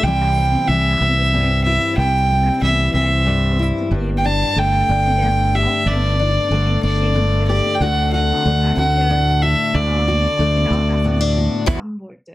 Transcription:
0.03 C2 C3 E3 G3 G5
0.07 C4 E4
0.38 C4
0.68 C2 E3 G3 E5
1.00 C2 C4
1.33 G2 G3
1.64 E4 E5
1.97 C2 C3 G5
2.31 C4
2.62 C2 E3 G3 E5
2.94 C2 C4 E5
3.26 G2 G3
3.59 E4
3.91 G1 G2
4.18 G5
4.24 D4 A5
4.56 G1 D3 A3 G5
4.89 G1 D4
5.22 G2 A3
5.55 G4 E5
5.86 G1 G2 D5
6.19 D4
6.50 G1 D3 A3
6.83 G1 D4 D5
7.15 G2 A3
7.48 G4 D5
7.74 G5
7.80 D2 D3 A3 D4 F#4 F#5
8.12 F#4 F#5
8.45 D2 A3 D4
8.77 D2 F#4 F#5
9.10 A2 D4
9.42 F#4 E5
9.75 D2 D3 D5
10.08 F#4
10.39 D2 A3 D4
10.70 D2 F#4
11.05 A2 B3
11.21 D4
11.37 F#4
11.66 E2 B2 E3 F#3 B3 E4 F#4, kick, closed hi-hat

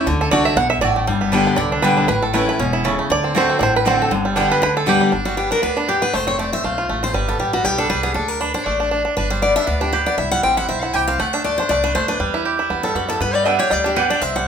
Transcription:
0.06 D2 D3
0.21 A4
0.31 C2 D3 A3 D4 F#4 D5 A5
0.45 E5
0.56 B1 B2 F#5
0.70 E5
0.81 A1 A2 A3 F#4 D5 A5
0.96 A3
1.07 G1 G2 G3
1.21 B3
1.32 D3 G3 B3 D4 G4 D5 G5
1.47 B3
1.56 C2 D3 D5
1.72 D4
1.82 B1 D3 G3 B3 G4 B4 D5 G5
1.97 D4
2.08 A1 A2 B4
2.22 A4
2.33 E3 A3 C#4 E4 B4 C#5 A5
2.49 B4
2.59 E1 B2 C#4
2.73 E4
2.84 C#3 A3 C#4 E4 C#5 A5
2.99 A3
3.09 D2 D3 D5
3.24 C4
3.34 D3 A3 C4 F#4 C5 D5 A5
3.50 C4
3.59 A1 A2 C5 D5
3.76 B4
3.85 D3 A3 C4 F#4 C5 D5 A5
4.02 A4
4.11 G1 G2 D3
4.25 G3
4.36 D3 G3 B3 D4 G4 D5 G5
4.51 B4
4.62 D2 D3 B4
4.77 A4
4.86 D3 G3 B3 G4 D5 G5
5.01 G3
5.12 G1 D4
5.25 G3 F#4
5.37 B3 G4
5.51 D4 A#4
5.62 D2 B3 B4
5.77 D4
5.88 G4
6.02 B3 B4
6.13 F1 A3 C5
6.27 C4 C#5
6.39 A3 D5
6.53 C4 E5
6.64 B1 A3 F5
6.78 F4
6.89 A1 A3
7.03 C4 C5
7.14 G1 G3 B4
7.28 B3 A4
7.39 A1 G3 G4
7.53 B3 F#4
7.64 B1 G3 G4
7.78 D4 A4
7.90 C2 G3 B4
8.03 B3 G#4
8.14 D2 D4 A4
8.28 A#4
8.41 D4 B4
8.54 D4 C5
8.66 A1 A3 D5
8.80 D4
8.91 D4
9.05 D4
9.17 G1 D4 B4
9.30 G3 C5
9.42 B3 D5
9.56 D4 E5
9.67 D2 B3 D5
9.81 D4 G4
9.93 G4 B4
10.06 B3 D5
10.18 C2 E4 E5
10.31 G3 F#5
10.43 A1 C4 G5
10.57 E4 F#5
10.68 B1 C4 E5
10.82 E4 F#5
10.94 C2 G4 G5
11.08 C4 F5
11.19 D2 A3 F#5
11.33 D4 E5
11.44 A3 D5
11.58 D4 C5
11.69 C2 A3 D5
11.84 D4 B4
11.95 D2 A3 C5
12.08 D4 B4
12.20 E2 G3
12.34 E4
12.45 G4
12.59 E4
12.70 E2 B3
12.83 G3 A4
12.95 F#2 B3 F#4
13.09 E4 A4
13.20 G2 B3 B4
13.34 G3 D5
13.45 B3 D4 G4 D5 E5 G5
13.59 G4 C#5
13.70 D2 G3 D5
13.84 D4 G4
13.96 B3 G4 B4 D5 G5
14.10 D4 D5
14.22 C2 C4 E5
14.36 G3 F#5

